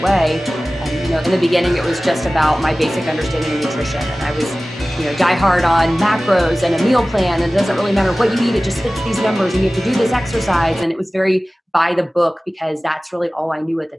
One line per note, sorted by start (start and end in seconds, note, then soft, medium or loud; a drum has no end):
0.06 0.23 D2 medium
0.06 0.24 D3 medium
0.06 0.25 A3 medium
0.06 1.23 D5 loud
0.06 kick loud
0.06 ride medium
0.26 0.43 D2 medium
0.26 0.44 D3 medium
0.26 0.45 A3 medium
0.26 ride medium
0.45 0.63 D2 medium
0.45 0.63 D3 medium
0.45 0.64 B3 loud
0.45 snare loud
0.45 ride loud
0.65 0.82 D2 medium
0.65 0.83 D3 medium
0.65 0.83 B3 medium
0.65 kick loud
0.65 ride medium
0.85 1.02 D2 medium
0.85 1.03 D3 medium
0.85 1.03 A3 loud
0.85 kick medium
0.85 ride loud
1.05 1.22 D2 medium
1.05 1.23 D3 medium
1.05 1.23 A3 medium
1.05 kick medium
1.05 ride medium
1.24 1.41 D2 medium
1.24 1.43 D3 medium
1.24 1.43 B3 medium
1.24 snare loud
1.24 ride loud
1.43 1.61 D2 medium
1.43 1.62 D3 medium
1.43 1.62 B3 medium
1.43 ride medium
1.64 1.99 A2 medium
1.64 1.82 A2 medium
1.64 1.82 E3 loud
1.64 kick loud
1.64 crash loud
1.83 2.02 A2 medium
1.83 2.02 E3 medium
1.83 2.05 C5 medium
1.83 ride medium
2.03 2.38 A2 loud
2.03 2.22 A2 medium
2.03 2.22 F#3 loud
2.03 2.23 E5 medium
2.03 snare loud
2.03 ride loud
2.22 2.41 A2 medium
2.22 2.42 F#3 medium
2.22 2.44 A5 medium
2.22 kick medium
2.22 ride medium
2.42 2.60 A2 medium
2.42 2.61 A2 medium
2.42 2.62 E3 medium
2.42 2.82 C6 loud
2.42 kick medium
2.42 ride medium
2.62 2.80 A2 medium
2.62 2.81 E3 medium
2.62 kick medium
2.62 ride medium
2.81 3.00 A2 medium
2.81 3.00 F#3 medium
2.81 3.02 A5 medium
2.81 snare loud
2.81 ride loud
3.01 3.21 A2 medium
3.01 3.20 E3 medium
3.01 3.21 F#3 medium
3.01 3.21 E5 medium
3.01 ride medium
3.21 3.39 A2 medium
3.21 3.40 A2 medium
3.21 3.41 E3 medium
3.21 4.38 A4 loud
3.21 kick loud
3.21 ride medium
3.42 3.60 A2 medium
3.42 3.60 E3 medium
3.42 ride medium
3.62 3.79 A2 medium
3.62 3.80 A2 loud
3.62 3.80 F#3 medium
3.62 snare loud
3.62 ride loud
3.81 3.98 A2 medium
3.81 3.99 A2 medium
3.81 3.99 F#3 medium
3.81 kick loud
3.81 ride medium
4.00 4.18 A2 medium
4.00 4.19 A2 medium
4.00 4.19 E3 medium
4.00 kick medium
4.00 ride loud
4.20 4.38 A2 medium
4.20 4.39 A2 medium
4.20 4.39 E3 medium
4.20 kick medium
4.20 ride medium
4.40 4.58 A2 medium
4.40 4.59 A2 medium
4.40 4.59 F#3 medium
4.40 snare loud
4.40 ride loud
4.59 4.78 A2 medium
4.59 4.78 F#3 medium
4.59 ride medium
4.79 5.14 E2 medium
4.79 4.98 E2 medium
4.79 4.99 B2 medium
4.79 kick loud
4.79 crash loud
5.00 5.18 E2 medium
5.00 5.18 B2 medium
5.00 ride medium
5.19 5.37 E2 medium
5.19 5.55 E2 medium
5.19 5.37 C#3 loud
5.19 snare loud
5.19 ride loud
5.39 5.57 E2 medium
5.39 5.58 C#3 medium
5.39 kick medium
5.39 ride medium
5.58 5.76 E2 medium
5.58 5.77 E2 medium
5.58 5.78 B2 medium
5.58 kick medium
5.58 ride medium
5.71 5.79 C#6 loud
5.78 5.96 E2 medium
5.78 5.98 E2 medium
5.78 5.97 B2 medium
5.78 kick medium
5.78 ride medium
5.82 5.90 B5 loud
5.90 5.99 C#6 medium
5.98 6.16 E2 medium
5.98 6.17 E2 medium
5.98 6.17 C#3 medium
5.98 6.09 B5 medium
5.98 snare loud
5.98 ride medium
6.11 6.19 F#5 loud
6.17 6.37 E2 medium
6.17 6.35 B2 medium
6.17 6.37 C#3 medium
6.17 6.95 D5 loud
6.17 ride medium
6.38 6.55 D2 medium
6.38 6.56 D3 medium
6.38 6.57 A3 medium
6.38 kick loud
6.38 ride medium
6.58 6.75 D2 medium
6.58 6.77 D3 medium
6.58 6.77 A3 medium
6.58 ride medium
6.77 6.94 D2 medium
6.77 6.96 D3 medium
6.77 6.96 B3 medium
6.77 snare loud
6.77 ride loud
6.98 7.15 D2 medium
6.98 7.15 D3 medium
6.98 7.16 B3 medium
6.98 kick medium
6.98 ride medium
7.18 7.35 D2 medium
7.18 7.36 D3 medium
7.18 7.36 A3 loud
7.18 kick medium
7.18 ride loud
7.38 7.55 D2 medium
7.38 7.55 D3 medium
7.38 7.56 A3 medium
7.38 kick medium
7.38 ride medium
7.56 7.74 D2 medium
7.56 7.75 D3 medium
7.56 7.75 B3 medium
7.56 snare loud
7.56 ride loud
7.77 7.97 G2 medium
7.77 7.95 B3 medium
7.77 ride medium
7.96 8.31 A2 medium
7.96 8.14 A2 medium
7.96 8.14 E3 medium
7.96 kick loud
7.96 crash loud
8.16 8.34 A2 medium
8.16 8.34 E3 medium
8.16 ride medium
8.36 8.71 A2 medium
8.36 8.54 A2 medium
8.36 8.54 F#3 medium
8.36 snare loud
8.36 ride loud
8.56 8.74 A2 medium
8.56 8.74 F#3 medium
8.56 kick loud
8.56 ride medium
8.75 8.93 A2 medium
8.75 8.93 A2 loud
8.75 8.93 E3 loud
8.75 kick medium
8.75 ride loud
8.88 8.97 C#6 loud
8.95 9.12 A2 medium
8.95 9.13 A2 medium
8.95 9.13 E3 medium
8.95 9.06 B5 loud
8.95 kick medium
8.95 ride medium
9.06 9.16 C#6 loud
9.14 9.32 A2 loud
9.14 9.33 A2 medium
9.14 9.33 F#3 medium
9.14 9.25 B5 medium
9.14 snare loud
9.14 ride loud
9.26 9.35 F#5 loud
9.35 9.53 A2 medium
9.35 9.52 E3 medium
9.35 9.53 F#3 medium
9.35 10.11 G4 loud
9.35 ride medium
9.53 9.71 A2 medium
9.53 9.73 A2 medium
9.53 9.73 E3 medium
9.53 kick loud
9.53 ride medium
9.73 9.91 A2 loud
9.73 9.93 A2 medium
9.73 9.93 E3 medium
9.73 ride medium
9.93 10.11 A2 medium
9.93 10.12 A2 medium
9.93 10.12 F#3 loud
9.93 snare loud
9.93 ride loud
10.13 10.31 A2 medium
10.13 10.32 A2 medium
10.13 10.32 F#3 medium
10.13 kick medium
10.13 ride medium
10.33 10.51 A2 medium
10.33 10.52 E3 medium
10.33 kick medium
10.33 ride loud
10.52 10.71 A2 medium
10.52 10.71 E3 medium
10.52 kick medium
10.52 ride medium
10.71 10.83 A2 loud
10.71 10.83 A2 medium
10.71 10.83 F#3 medium
10.71 snare medium